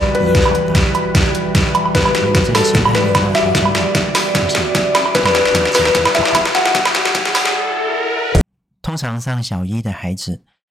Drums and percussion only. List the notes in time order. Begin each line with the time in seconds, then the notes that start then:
0.15 closed hi-hat
0.35 kick, snare, closed hi-hat
0.46 low woodblock
0.55 closed hi-hat
0.75 kick, snare, closed hi-hat
0.95 closed hi-hat, low woodblock
1.15 kick, snare, closed hi-hat
1.35 closed hi-hat
1.55 kick, snare, closed hi-hat
1.75 closed hi-hat, low woodblock
1.85 low woodblock
1.95 kick, snare, closed hi-hat
2.05 low woodblock
2.15 snare, closed hi-hat
2.35 kick, snare, closed hi-hat
2.55 snare, open hi-hat, low woodblock
2.75 kick, snare, closed hi-hat
2.85 low woodblock
2.95 snare, closed hi-hat
3.15 kick, snare, closed hi-hat, low woodblock
3.35 snare, closed hi-hat
3.55 kick, snare, closed hi-hat
3.65 low woodblock
3.75 snare, closed hi-hat
3.95 kick, snare, closed hi-hat
4.15 snare, open hi-hat, low woodblock
4.35 kick, snare, closed hi-hat
4.55 snare, closed hi-hat
4.75 kick, snare, closed hi-hat
4.95 snare, closed hi-hat, low woodblock
5.06 low woodblock
5.15 kick, snare, closed hi-hat
5.26 snare, low woodblock
5.35 snare, closed hi-hat
5.45 snare
5.55 kick, snare, closed hi-hat
5.65 snare
5.75 snare, open hi-hat, low woodblock
5.85 snare
5.95 kick, snare, closed hi-hat
6.05 snare, low woodblock
6.15 snare, closed hi-hat
6.25 snare
6.35 kick, snare, closed hi-hat, low woodblock
6.45 snare
6.55 snare, closed hi-hat
6.66 snare
6.75 kick, snare, closed hi-hat
6.85 snare, low woodblock
6.95 snare, closed hi-hat
7.05 snare
7.15 kick, snare, closed hi-hat
7.25 snare
7.35 snare, open hi-hat, low woodblock
7.46 snare
8.35 kick, closed hi-hat, crash